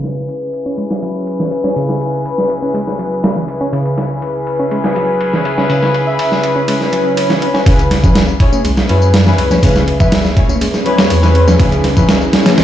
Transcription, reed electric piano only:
0.00 0.27 C#3 medium
0.66 0.76 C#4 medium
0.78 0.84 G#3 medium
1.02 1.38 F#3 medium
1.39 1.49 E3 medium
1.64 1.74 C#4 loud
1.76 2.24 C#3 medium
2.63 2.72 C#4 medium
2.74 2.81 G#3 medium
2.99 3.35 F#3 medium
3.36 3.46 E3 medium
3.61 3.71 C#4 loud
3.73 4.21 C#3 medium
4.60 4.69 C#4 medium
4.72 4.78 G#3 medium
4.96 5.32 F#3 medium
5.33 5.43 E3 medium
5.58 5.67 C#4 loud
5.70 6.18 C#3 loud
6.56 6.66 C#4 medium
6.68 6.74 G#3 medium
6.93 7.29 F#3 medium
7.30 7.39 E3 medium
7.54 7.64 C#4 loud
7.66 8.14 C#3 loud
8.53 8.62 C#4 medium
8.65 8.71 G#3 medium
8.89 9.25 F#3 medium
9.26 9.36 E3 medium
9.51 9.61 C#4 loud
9.63 10.11 C#3 loud
10.49 10.59 C#4 medium
10.61 10.68 G#3 medium
10.86 11.22 F#3 medium
11.23 11.33 E3 medium
11.48 11.57 C#4 loud
11.60 12.08 C#3 loud
12.46 12.56 C#4 medium
12.58 12.63 G#3 medium

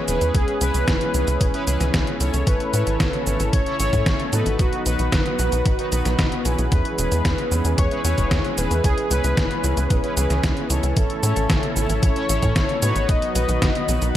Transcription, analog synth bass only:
0.08 0.19 E1 medium
0.21 0.32 E2 medium
0.35 0.45 C#2 loud
0.61 0.72 C#2 medium
0.74 0.85 C#2 medium
0.88 0.98 G#1 loud
1.14 1.25 C#2 medium
1.27 1.38 C#2 medium
1.41 1.51 B1 loud
1.67 1.78 C#2 medium
1.81 1.91 C#2 medium
1.94 2.05 C#2 loud
2.20 2.31 C#2 medium
2.34 2.44 C#2 medium
2.47 2.58 A1 loud
2.74 2.84 A2 medium
2.87 2.97 A1 medium
3.00 3.11 A1 loud
3.27 3.37 A1 medium
3.40 3.51 A1 medium
3.53 3.64 A1 loud
3.80 3.90 A1 medium
3.93 4.04 A2 medium
4.06 4.17 A1 loud
4.33 4.43 A2 medium
4.46 4.57 A1 medium
4.59 4.70 B1 loud
4.86 4.97 B1 medium
4.99 5.10 B1 medium
5.12 5.23 F#1 loud
5.39 5.50 B1 loud
5.52 5.63 B1 medium
5.66 5.76 A1 loud
5.92 6.03 B1 medium
6.05 6.16 B1 medium
6.19 6.29 B1 loud
6.45 6.56 B1 medium
6.58 6.69 B1 medium
6.72 6.82 E2 loud
6.98 7.09 E1 medium
7.12 7.22 E2 medium
7.25 7.36 E2 loud
7.51 7.62 E2 medium
7.65 7.75 E2 medium
7.78 7.89 E2 loud
8.04 8.15 E2 medium
8.18 8.29 E1 medium
8.31 8.42 E2 loud
8.58 8.68 E1 medium
8.71 8.82 E2 medium
8.84 8.95 C#2 loud
9.11 9.21 C#2 medium
9.24 9.35 C#2 medium
9.37 9.48 G#1 loud
9.64 9.74 C#2 medium
9.77 9.88 C#2 medium
9.90 10.01 B1 loud
10.17 10.28 C#2 loud
10.30 10.41 C#2 medium
10.43 10.54 C#2 loud
10.70 10.81 C#2 medium
10.83 10.94 C#2 medium
10.97 11.07 A1 loud
11.23 11.34 A2 loud
11.36 11.47 A1 medium
11.50 11.60 A1 loud
11.76 11.87 A1 loud
11.89 12.00 A1 medium
12.03 12.13 A1 loud
12.29 12.40 A1 medium
12.43 12.53 A2 medium
12.56 12.67 A1 loud
12.82 12.93 A2 medium
12.96 13.06 A1 medium
13.09 13.20 B1 loud
13.35 13.46 B1 medium
13.49 13.59 B1 medium
13.62 13.73 F#1 loud
13.88 13.99 B1 medium
14.02 14.12 B1 medium

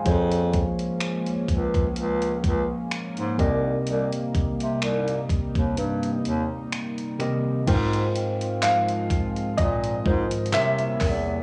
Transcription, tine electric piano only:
0.00 0.30 F5 medium
0.00 0.29 G#5 medium
0.05 1.30 F3 medium
0.05 1.30 F4 medium
0.05 1.30 G#4 medium
0.05 1.31 C5 medium
0.05 1.31 C#5 medium
3.38 4.92 C3 medium
3.38 4.92 C4 medium
3.38 4.92 G4 medium
3.38 4.93 A#4 medium
3.38 4.93 D#5 loud
7.19 7.51 C3 medium
7.19 7.52 C4 medium
7.19 7.52 G4 medium
7.19 7.52 A#4 medium
7.19 7.53 D#5 medium
7.66 8.91 G#2 medium
7.66 8.92 G#3 medium
7.66 8.92 F4 medium
7.66 8.92 A#4 medium
7.66 8.93 C5 loud
10.05 10.53 G#2 medium
10.05 10.53 G#3 medium
10.05 10.54 F4 medium
10.05 10.53 A#4 medium
10.05 10.54 C5 medium
10.52 11.31 C3 medium
10.52 11.31 G3 medium
10.52 11.31 E4 medium
10.52 11.32 A#4 medium
10.52 11.32 C#5 medium

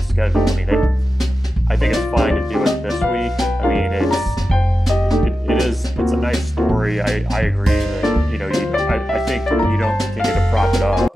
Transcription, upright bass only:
0.09 0.79 F1 medium
0.83 1.52 C2 medium
1.56 1.90 A#1 medium
1.92 2.26 B1 medium
2.29 2.99 D2 medium
3.02 3.72 B1 medium
3.75 4.21 F1 medium
4.26 4.36 G#1 medium
4.37 4.48 F#1 medium
4.50 5.19 F1 medium
5.23 5.92 C2 medium
5.96 6.66 D2 medium
6.69 7.39 A#1 medium
7.43 8.12 G1 medium
8.16 8.86 D2 medium
8.90 9.59 C2 medium
9.62 10.32 G1 medium
10.35 11.05 F1 medium

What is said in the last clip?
schedule i mean it, i think it's fine to do it this week i mean it's it, it is it's a nice story. I, I agree that you know you don't I, I think you don't continue to prop it up.